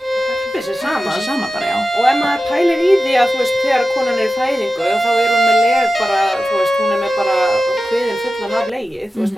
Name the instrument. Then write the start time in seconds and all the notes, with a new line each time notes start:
violin
0.01 C5
0.64 C#5
0.81 D#5
1.60 F5
2.42 C5
4.81 F5
5.95 D#5
6.33 C#5
7.06 C5
7.77 A#4
8.49 C5
8.60 C#5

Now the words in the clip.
Herpið sér saman. saman bara. Og ef maður pælir í því að þú veist, þegar konan er í fæðingu, þá er hún með leg bara, þú veist, hún er með bara kviðin fullan af legi, þú veist, Mhm.